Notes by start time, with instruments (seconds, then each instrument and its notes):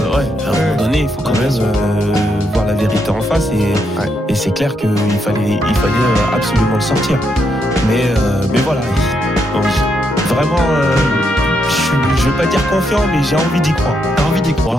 Already playing: tonewheel organ D#3 A#3 C4 G4, tine electric piano C#5
0.00 fingered electric bass A#1
0.13 fingered electric bass C2, grand piano C3 E4 G4 A#4 C5, tonewheel organ E3 C4, kick, closed hi-hat
0.39 tine electric piano C5, closed hi-hat
0.46 grand piano E4 G4 A#4 C5
0.52 fingered electric bass G1, tine electric piano F5, snare, closed hi-hat
0.66 grand piano E4 G4 A#4 C5
0.79 fingered electric bass E1, tine electric piano D#5, closed hi-hat
0.93 fingered electric bass F1, tonewheel organ F3 G#3 D#4, grand piano F4 G4 G#4 D#5, kick, closed hi-hat
1.19 fingered electric bass G#1, closed hi-hat
1.27 grand piano F4 G4 G#4 D#5
1.34 fingered electric bass C2, snare, closed hi-hat
1.60 grand piano F4 G4 G#4 F5, closed hi-hat
1.74 fingered electric bass G#1, grand piano G#2 D#4 F#4 G#4 C5, tonewheel organ D#3 D#4 F#4, kick, closed hi-hat
2.00 closed hi-hat
2.07 grand piano D#4 F#4 G#4 C5
2.14 fingered electric bass D#2, tine electric piano F#5, snare, closed hi-hat
2.27 grand piano D#4 F#4 G#4 A#4
2.40 closed hi-hat
2.53 fingered electric bass F1, grand piano C#4 D#4 F4 C5, tonewheel organ C#4 F4, tine electric piano D#5, kick, closed hi-hat
2.79 fingered electric bass G1, tine electric piano C#5, closed hi-hat
2.87 grand piano C#4 D#4 F4 D#5, snare
2.95 fingered electric bass G#1, snare, closed hi-hat
3.20 grand piano C#4 D#4 F4 C5, tine electric piano C5, snare, closed hi-hat
3.33 fingered electric bass C2, grand piano C#4 D#4 F4 C5, tine electric piano A#4, kick, closed hi-hat
3.60 tine electric piano A#4, closed hi-hat
3.67 grand piano C#4 D#4 F4 C5
3.74 fingered electric bass F2, tine electric piano G#4, snare, closed hi-hat
3.87 grand piano C#4 D#4 F4 G#4
4.00 fingered electric bass D2, closed hi-hat
4.07 tine electric piano C5
4.15 grand piano D#3 C4 D#4 G#4 C5, tonewheel organ G#3 G#4
4.40 tine electric piano A#4
4.48 grand piano C4 D#4 G#4 C5
4.81 grand piano C4 D#4 G#4 C5, tine electric piano G#4
4.95 grand piano D#3 D#4 F4 G#4 C#5, tonewheel organ G#3 C#4 F4, snare
5.08 snare
5.28 grand piano D#4 F4 G#4 C#5, high tom
5.35 mid tom
5.49 grand piano D#4 F4 G#4 C5
5.61 horn section G#4, floor tom
5.69 floor tom
5.75 fingered electric bass C#2, tonewheel organ C#3 F3 C4 G#4, grand piano C#3 C#4 F4 G#4 C5, horn section F4 G#4 C5, kick, crash, tambourine
6.01 fingered electric bass C2, grand piano C#4 F4 G#4 D#5, closed hi-hat, tambourine
6.15 fingered electric bass A#1, kick, snare, clap, closed hi-hat, tambourine
6.29 grand piano C#4 F4 G#4 C5
6.41 horn section A#4, snare, closed hi-hat, tambourine
6.56 fingered electric bass G#1, horn section C4 F4 G#4, grand piano C#4 F4 G#4 C5, kick, closed hi-hat, tambourine
6.82 horn section G4, closed hi-hat, tambourine
6.89 grand piano C#4 F4 G#4 A#4
6.95 fingered electric bass C2, horn section F4, snare, clap, closed hi-hat, tambourine
7.09 grand piano C#4 F4 G#4 C#5
7.22 fingered electric bass C#2, horn section G#4, closed hi-hat, tambourine
7.36 fingered electric bass C2, grand piano C3 C4 E4 G4 A#4, tonewheel organ E3 A#3 C4 G4, horn section A#3 E4 G4, kick, closed hi-hat, tambourine
7.61 fingered electric bass A#1, grand piano C4 E4 G4 C5, closed hi-hat, tambourine
7.70 snare
7.76 fingered electric bass A#1, kick, snare, clap, closed hi-hat, tambourine
7.89 grand piano C4 E4 G4 A#4
8.02 closed hi-hat, tambourine
8.16 fingered electric bass C2, grand piano C4 E4 G4 C5, kick, closed hi-hat, tambourine
8.42 closed hi-hat, tambourine
8.49 grand piano C4 E4 G4 C5
8.56 fingered electric bass C#2, snare, clap, closed hi-hat, tambourine
8.70 grand piano C4 E4 G4 C5
8.82 fingered electric bass E1, horn section C4 D#4 G#4, closed hi-hat, tambourine
8.96 fingered electric bass F1, tonewheel organ D#3 G#3 F4, grand piano C4 D#4 F4 G#4, kick, closed hi-hat, tambourine
9.21 fingered electric bass A#1, grand piano C4 D#4 F4 A#4, closed hi-hat, tambourine
9.36 fingered electric bass G#1, kick, snare, clap, closed hi-hat, tambourine
9.50 grand piano C4 D#4 F4 G4
9.62 horn section C4 D#4 G#4, snare, closed hi-hat, tambourine
9.77 fingered electric bass C2, grand piano C4 D#4 F4 G4, kick, closed hi-hat, tambourine
10.03 closed hi-hat, tambourine
10.10 grand piano C4 D#4 F4 A#4
10.17 fingered electric bass G#1, horn section D#4 G#4 C5, snare, clap, closed hi-hat, tambourine
10.30 grand piano C4 D#4 F4 G4
10.43 fingered electric bass D2, closed hi-hat, tambourine
10.57 fingered electric bass D#2, grand piano D#3 C#4 D#4 G4 A#4, tonewheel organ A#3 D#4 G4, horn section C#4 G4 A#4, kick, closed hi-hat, tambourine
10.82 fingered electric bass F2, grand piano C#4 D#4 G4 A#4, closed hi-hat, tambourine
10.90 snare
10.96 fingered electric bass G2, kick, snare, clap, closed hi-hat, tambourine
11.10 grand piano C#4 D#4 G4 A#4
11.22 closed hi-hat, tambourine
11.37 fingered electric bass A#1, grand piano C#4 D#4 G4 C#5, kick, closed hi-hat, tambourine
11.63 closed hi-hat, tambourine
11.69 grand piano C#4 D#4 G4 A#4
11.77 fingered electric bass D#2, snare, clap, tambourine
11.90 grand piano C#4 D#4 G4 A#4
12.03 fingered electric bass C2, horn section G4, mid tom, tambourine
12.10 floor tom
12.17 fingered electric bass C#2, grand piano C#3 C#4 F4 G#4 C5, tonewheel organ F3 C4 G#4, horn section F4 G#4 C5, kick, crash, tambourine
12.42 fingered electric bass D#2, grand piano C#4 F4 G#4 D#5, closed hi-hat, tambourine
12.57 fingered electric bass C#2, kick, snare, clap, closed hi-hat, tambourine
12.70 grand piano C#4 F4 G#4 C5
12.83 horn section A#4, closed hi-hat, tambourine
12.97 fingered electric bass C2, horn section C4 F4 G#4, grand piano C#4 F4 G#4 C5, kick, closed hi-hat, tambourine
13.24 horn section G4, closed hi-hat, tambourine
13.31 grand piano C#4 F4 G#4 C5
13.37 fingered electric bass D#2, horn section F4, snare, clap, closed hi-hat, tambourine
13.51 grand piano C#4 F4 G#4 A#4
13.63 fingered electric bass G1, horn section G#4, closed hi-hat, tambourine
13.78 fingered electric bass G#1, grand piano G#2 D#4 G4 G#4 C5, tonewheel organ D#3 G#3 G4, horn section C4 D#4 G4, kick, closed hi-hat, tambourine
14.03 fingered electric bass A#1, grand piano D#4 G4 G#4 C5, closed hi-hat, tambourine
14.18 fingered electric bass C2, kick, snare, clap, closed hi-hat, tambourine
14.30 grand piano D#4 G4 G#4 A#4
14.44 snare, closed hi-hat, tambourine
14.58 fingered electric bass D#2, grand piano D#3 D#4 F#4 A#4 C#5, tonewheel organ A#3 C#4 F#4, kick, closed hi-hat, tambourine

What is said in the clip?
ouais, à un Oui, moment oui. donné, il faut quand Ah, même euh, voir la vérité en face et Ouais. et c'est clair qu'il fallait il fallait euh, absolument le sortir. Mais euh, mais voilà, il- on vraiment, euh, Hmm. je je veux pas dire confiant, mais j'ai envie d'y croire. T'as envie d'y croire.